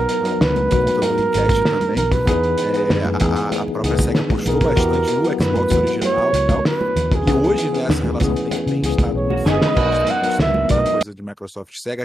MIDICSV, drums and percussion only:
0, 0, Header, 1, 2, 480
1, 0, Start_track
1, 0, Tempo, 623701
1, 1755, Time_signature, 4, 2, 24, 8
1, 8486, End_track
2, 0, Start_track
2, 0, Title_t, "Drums"
2, 68, Note_on_c, 9, 42, 60
2, 145, Note_off_c, 9, 42, 0
2, 193, Note_on_c, 9, 42, 43
2, 270, Note_off_c, 9, 42, 0
2, 316, Note_on_c, 9, 38, 110
2, 319, Note_on_c, 9, 62, 22
2, 393, Note_off_c, 9, 38, 0
2, 396, Note_off_c, 9, 62, 0
2, 431, Note_on_c, 9, 42, 27
2, 431, Note_on_c, 9, 62, 28
2, 431, Note_on_c, 9, 63, 61
2, 508, Note_off_c, 9, 42, 0
2, 508, Note_off_c, 9, 62, 0
2, 508, Note_off_c, 9, 63, 0
2, 545, Note_on_c, 9, 42, 62
2, 552, Note_on_c, 9, 63, 65
2, 552, Note_on_c, 9, 64, 61
2, 556, Note_on_c, 9, 36, 65
2, 622, Note_off_c, 9, 42, 0
2, 629, Note_off_c, 9, 63, 0
2, 629, Note_off_c, 9, 64, 0
2, 633, Note_off_c, 9, 36, 0
2, 670, Note_on_c, 9, 42, 44
2, 747, Note_off_c, 9, 42, 0
2, 785, Note_on_c, 9, 42, 74
2, 792, Note_on_c, 9, 63, 56
2, 862, Note_off_c, 9, 42, 0
2, 869, Note_off_c, 9, 63, 0
2, 906, Note_on_c, 9, 42, 29
2, 916, Note_on_c, 9, 62, 26
2, 983, Note_off_c, 9, 42, 0
2, 993, Note_off_c, 9, 62, 0
2, 1033, Note_on_c, 9, 42, 64
2, 1110, Note_off_c, 9, 42, 0
2, 1149, Note_on_c, 9, 36, 82
2, 1150, Note_on_c, 9, 42, 47
2, 1151, Note_on_c, 9, 63, 62
2, 1226, Note_off_c, 9, 36, 0
2, 1227, Note_off_c, 9, 42, 0
2, 1228, Note_off_c, 9, 63, 0
2, 1273, Note_on_c, 9, 38, 99
2, 1277, Note_on_c, 9, 62, 29
2, 1350, Note_off_c, 9, 38, 0
2, 1354, Note_off_c, 9, 62, 0
2, 1392, Note_on_c, 9, 63, 52
2, 1393, Note_on_c, 9, 42, 32
2, 1469, Note_off_c, 9, 63, 0
2, 1470, Note_off_c, 9, 42, 0
2, 1513, Note_on_c, 9, 64, 50
2, 1515, Note_on_c, 9, 42, 62
2, 1590, Note_off_c, 9, 64, 0
2, 1592, Note_off_c, 9, 42, 0
2, 1628, Note_on_c, 9, 36, 85
2, 1629, Note_on_c, 9, 42, 46
2, 1705, Note_off_c, 9, 36, 0
2, 1706, Note_off_c, 9, 42, 0
2, 1747, Note_on_c, 9, 62, 22
2, 1750, Note_on_c, 9, 36, 85
2, 1750, Note_on_c, 9, 42, 76
2, 1824, Note_off_c, 9, 62, 0
2, 1826, Note_off_c, 9, 42, 0
2, 1827, Note_off_c, 9, 36, 0
2, 1874, Note_on_c, 9, 42, 27
2, 1951, Note_off_c, 9, 42, 0
2, 1982, Note_on_c, 9, 42, 63
2, 2059, Note_off_c, 9, 42, 0
2, 2109, Note_on_c, 9, 42, 39
2, 2186, Note_off_c, 9, 42, 0
2, 2233, Note_on_c, 9, 38, 108
2, 2233, Note_on_c, 9, 62, 25
2, 2310, Note_off_c, 9, 38, 0
2, 2310, Note_off_c, 9, 62, 0
2, 2346, Note_on_c, 9, 62, 29
2, 2346, Note_on_c, 9, 63, 65
2, 2423, Note_off_c, 9, 62, 0
2, 2423, Note_off_c, 9, 63, 0
2, 2460, Note_on_c, 9, 42, 67
2, 2467, Note_on_c, 9, 63, 65
2, 2467, Note_on_c, 9, 64, 60
2, 2472, Note_on_c, 9, 36, 69
2, 2537, Note_off_c, 9, 42, 0
2, 2544, Note_off_c, 9, 63, 0
2, 2544, Note_off_c, 9, 64, 0
2, 2549, Note_off_c, 9, 36, 0
2, 2587, Note_on_c, 9, 42, 41
2, 2664, Note_off_c, 9, 42, 0
2, 2707, Note_on_c, 9, 63, 52
2, 2709, Note_on_c, 9, 42, 73
2, 2784, Note_off_c, 9, 63, 0
2, 2786, Note_off_c, 9, 42, 0
2, 2833, Note_on_c, 9, 62, 27
2, 2910, Note_off_c, 9, 62, 0
2, 2955, Note_on_c, 9, 42, 64
2, 3032, Note_off_c, 9, 42, 0
2, 3069, Note_on_c, 9, 36, 84
2, 3069, Note_on_c, 9, 63, 62
2, 3071, Note_on_c, 9, 42, 40
2, 3146, Note_off_c, 9, 36, 0
2, 3146, Note_off_c, 9, 63, 0
2, 3148, Note_off_c, 9, 42, 0
2, 3192, Note_on_c, 9, 38, 107
2, 3194, Note_on_c, 9, 62, 31
2, 3269, Note_off_c, 9, 38, 0
2, 3271, Note_off_c, 9, 62, 0
2, 3310, Note_on_c, 9, 36, 89
2, 3311, Note_on_c, 9, 42, 32
2, 3316, Note_on_c, 9, 62, 26
2, 3316, Note_on_c, 9, 63, 54
2, 3387, Note_off_c, 9, 36, 0
2, 3387, Note_off_c, 9, 42, 0
2, 3393, Note_off_c, 9, 62, 0
2, 3393, Note_off_c, 9, 63, 0
2, 3431, Note_on_c, 9, 42, 67
2, 3433, Note_on_c, 9, 64, 51
2, 3508, Note_off_c, 9, 42, 0
2, 3510, Note_off_c, 9, 64, 0
2, 3546, Note_on_c, 9, 42, 42
2, 3548, Note_on_c, 9, 36, 91
2, 3623, Note_off_c, 9, 42, 0
2, 3625, Note_off_c, 9, 36, 0
2, 3670, Note_on_c, 9, 42, 69
2, 3671, Note_on_c, 9, 62, 23
2, 3672, Note_on_c, 9, 36, 94
2, 3747, Note_off_c, 9, 42, 0
2, 3748, Note_off_c, 9, 62, 0
2, 3749, Note_off_c, 9, 36, 0
2, 3795, Note_on_c, 9, 42, 31
2, 3801, Note_on_c, 9, 62, 32
2, 3872, Note_off_c, 9, 42, 0
2, 3878, Note_off_c, 9, 62, 0
2, 3906, Note_on_c, 9, 42, 63
2, 3983, Note_off_c, 9, 42, 0
2, 4036, Note_on_c, 9, 42, 35
2, 4113, Note_off_c, 9, 42, 0
2, 4160, Note_on_c, 9, 38, 100
2, 4237, Note_off_c, 9, 38, 0
2, 4276, Note_on_c, 9, 42, 30
2, 4276, Note_on_c, 9, 62, 29
2, 4276, Note_on_c, 9, 63, 60
2, 4353, Note_off_c, 9, 42, 0
2, 4353, Note_off_c, 9, 62, 0
2, 4353, Note_off_c, 9, 63, 0
2, 4388, Note_on_c, 9, 42, 66
2, 4397, Note_on_c, 9, 63, 63
2, 4397, Note_on_c, 9, 64, 65
2, 4399, Note_on_c, 9, 36, 71
2, 4465, Note_off_c, 9, 42, 0
2, 4474, Note_off_c, 9, 63, 0
2, 4474, Note_off_c, 9, 64, 0
2, 4476, Note_off_c, 9, 36, 0
2, 4516, Note_on_c, 9, 42, 44
2, 4593, Note_off_c, 9, 42, 0
2, 4629, Note_on_c, 9, 42, 78
2, 4632, Note_on_c, 9, 63, 54
2, 4706, Note_off_c, 9, 42, 0
2, 4709, Note_off_c, 9, 63, 0
2, 4758, Note_on_c, 9, 62, 32
2, 4835, Note_off_c, 9, 62, 0
2, 4878, Note_on_c, 9, 42, 59
2, 4955, Note_off_c, 9, 42, 0
2, 4994, Note_on_c, 9, 36, 81
2, 4998, Note_on_c, 9, 42, 46
2, 4999, Note_on_c, 9, 63, 67
2, 5071, Note_off_c, 9, 36, 0
2, 5075, Note_off_c, 9, 42, 0
2, 5076, Note_off_c, 9, 63, 0
2, 5120, Note_on_c, 9, 38, 107
2, 5121, Note_on_c, 9, 62, 31
2, 5197, Note_off_c, 9, 38, 0
2, 5198, Note_off_c, 9, 62, 0
2, 5240, Note_on_c, 9, 62, 23
2, 5240, Note_on_c, 9, 63, 53
2, 5317, Note_off_c, 9, 62, 0
2, 5317, Note_off_c, 9, 63, 0
2, 5358, Note_on_c, 9, 64, 53
2, 5361, Note_on_c, 9, 42, 66
2, 5435, Note_off_c, 9, 64, 0
2, 5438, Note_off_c, 9, 42, 0
2, 5476, Note_on_c, 9, 36, 90
2, 5480, Note_on_c, 9, 42, 42
2, 5553, Note_off_c, 9, 36, 0
2, 5557, Note_off_c, 9, 42, 0
2, 5598, Note_on_c, 9, 42, 67
2, 5599, Note_on_c, 9, 36, 94
2, 5675, Note_off_c, 9, 42, 0
2, 5676, Note_off_c, 9, 36, 0
2, 5728, Note_on_c, 9, 42, 30
2, 5804, Note_off_c, 9, 42, 0
2, 5833, Note_on_c, 9, 42, 66
2, 5910, Note_off_c, 9, 42, 0
2, 5960, Note_on_c, 9, 42, 41
2, 6037, Note_off_c, 9, 42, 0
2, 6077, Note_on_c, 9, 62, 23
2, 6078, Note_on_c, 9, 38, 121
2, 6154, Note_off_c, 9, 62, 0
2, 6155, Note_off_c, 9, 38, 0
2, 6189, Note_on_c, 9, 62, 29
2, 6189, Note_on_c, 9, 63, 64
2, 6266, Note_off_c, 9, 62, 0
2, 6266, Note_off_c, 9, 63, 0
2, 6310, Note_on_c, 9, 42, 63
2, 6312, Note_on_c, 9, 63, 71
2, 6312, Note_on_c, 9, 64, 65
2, 6320, Note_on_c, 9, 36, 71
2, 6387, Note_off_c, 9, 42, 0
2, 6389, Note_off_c, 9, 63, 0
2, 6389, Note_off_c, 9, 64, 0
2, 6397, Note_off_c, 9, 36, 0
2, 6436, Note_on_c, 9, 42, 41
2, 6513, Note_off_c, 9, 42, 0
2, 6551, Note_on_c, 9, 63, 52
2, 6552, Note_on_c, 9, 42, 68
2, 6628, Note_off_c, 9, 63, 0
2, 6629, Note_off_c, 9, 42, 0
2, 6676, Note_on_c, 9, 42, 31
2, 6753, Note_off_c, 9, 42, 0
2, 6800, Note_on_c, 9, 42, 61
2, 6877, Note_off_c, 9, 42, 0
2, 6914, Note_on_c, 9, 36, 77
2, 6919, Note_on_c, 9, 42, 39
2, 6919, Note_on_c, 9, 63, 61
2, 6991, Note_off_c, 9, 36, 0
2, 6996, Note_off_c, 9, 42, 0
2, 6996, Note_off_c, 9, 63, 0
2, 7161, Note_on_c, 9, 62, 23
2, 7161, Note_on_c, 9, 63, 52
2, 7238, Note_off_c, 9, 62, 0
2, 7238, Note_off_c, 9, 63, 0
2, 7281, Note_on_c, 9, 38, 68
2, 7285, Note_on_c, 9, 64, 55
2, 7358, Note_off_c, 9, 38, 0
2, 7362, Note_off_c, 9, 64, 0
2, 7400, Note_on_c, 9, 38, 84
2, 7403, Note_on_c, 9, 63, 45
2, 7477, Note_off_c, 9, 38, 0
2, 7480, Note_off_c, 9, 63, 0
2, 7517, Note_on_c, 9, 36, 82
2, 7517, Note_on_c, 9, 49, 71
2, 7594, Note_off_c, 9, 36, 0
2, 7594, Note_off_c, 9, 49, 0
2, 7637, Note_on_c, 9, 62, 33
2, 7714, Note_off_c, 9, 62, 0
2, 7748, Note_on_c, 9, 42, 65
2, 7825, Note_off_c, 9, 42, 0
2, 7877, Note_on_c, 9, 42, 39
2, 7954, Note_off_c, 9, 42, 0
2, 8000, Note_on_c, 9, 38, 102
2, 8077, Note_off_c, 9, 38, 0
2, 8113, Note_on_c, 9, 62, 32
2, 8113, Note_on_c, 9, 63, 61
2, 8190, Note_off_c, 9, 62, 0
2, 8190, Note_off_c, 9, 63, 0
2, 8228, Note_on_c, 9, 42, 63
2, 8234, Note_on_c, 9, 63, 70
2, 8234, Note_on_c, 9, 64, 61
2, 8239, Note_on_c, 9, 36, 67
2, 8305, Note_off_c, 9, 42, 0
2, 8311, Note_off_c, 9, 63, 0
2, 8311, Note_off_c, 9, 64, 0
2, 8316, Note_off_c, 9, 36, 0
2, 8355, Note_on_c, 9, 42, 44
2, 8432, Note_off_c, 9, 42, 0
2, 8486, End_track
0, 0, End_of_file